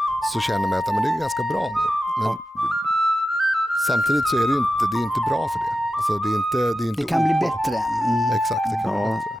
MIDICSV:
0, 0, Header, 1, 2, 480
1, 0, Start_track
1, 0, Key_signature, -2, "major"
1, 0, Tempo, 552486
1, 298, Time_signature, 12, 3, 24, 8
1, 2700, Tempo, 566038
1, 5100, Tempo, 584795
1, 7931, End_track
2, 0, Start_track
2, 0, Title_t, "Flute"
2, 0, Program_c, 0, 73
2, 67, Note_on_c, 0, 84, 81
2, 183, Note_off_c, 0, 84, 0
2, 189, Note_on_c, 0, 81, 76
2, 241, Note_off_c, 0, 81, 0
2, 294, Note_on_c, 0, 82, 91
2, 787, Note_on_c, 0, 81, 82
2, 800, Note_off_c, 0, 82, 0
2, 1026, Note_off_c, 0, 81, 0
2, 1043, Note_on_c, 0, 82, 93
2, 1505, Note_off_c, 0, 82, 0
2, 1517, Note_on_c, 0, 87, 84
2, 1635, Note_on_c, 0, 86, 77
2, 1648, Note_off_c, 0, 87, 0
2, 1756, Note_on_c, 0, 84, 89
2, 1769, Note_off_c, 0, 86, 0
2, 2019, Note_off_c, 0, 84, 0
2, 2234, Note_on_c, 0, 86, 90
2, 2357, Note_on_c, 0, 89, 81
2, 2370, Note_off_c, 0, 86, 0
2, 2465, Note_off_c, 0, 89, 0
2, 2470, Note_on_c, 0, 88, 92
2, 2817, Note_off_c, 0, 88, 0
2, 2838, Note_on_c, 0, 89, 85
2, 2945, Note_on_c, 0, 91, 87
2, 2957, Note_off_c, 0, 89, 0
2, 3066, Note_on_c, 0, 88, 81
2, 3078, Note_off_c, 0, 91, 0
2, 3182, Note_off_c, 0, 88, 0
2, 3186, Note_on_c, 0, 89, 101
2, 3670, Note_on_c, 0, 87, 84
2, 3682, Note_off_c, 0, 89, 0
2, 3904, Note_on_c, 0, 86, 92
2, 3916, Note_off_c, 0, 87, 0
2, 4264, Note_on_c, 0, 82, 78
2, 4277, Note_off_c, 0, 86, 0
2, 4373, Note_off_c, 0, 82, 0
2, 4378, Note_on_c, 0, 84, 86
2, 4499, Note_on_c, 0, 81, 74
2, 4512, Note_off_c, 0, 84, 0
2, 4618, Note_on_c, 0, 82, 84
2, 4631, Note_off_c, 0, 81, 0
2, 5099, Note_on_c, 0, 86, 82
2, 5112, Note_off_c, 0, 82, 0
2, 5334, Note_on_c, 0, 87, 74
2, 5346, Note_off_c, 0, 86, 0
2, 5825, Note_off_c, 0, 87, 0
2, 6072, Note_on_c, 0, 79, 93
2, 6322, Note_on_c, 0, 84, 70
2, 6334, Note_off_c, 0, 79, 0
2, 6437, Note_off_c, 0, 84, 0
2, 6442, Note_on_c, 0, 81, 71
2, 6555, Note_off_c, 0, 81, 0
2, 6561, Note_on_c, 0, 82, 73
2, 6797, Note_on_c, 0, 81, 79
2, 6810, Note_off_c, 0, 82, 0
2, 7262, Note_on_c, 0, 79, 70
2, 7274, Note_off_c, 0, 81, 0
2, 7502, Note_on_c, 0, 82, 71
2, 7514, Note_off_c, 0, 79, 0
2, 7931, Note_off_c, 0, 82, 0
2, 7931, End_track
0, 0, End_of_file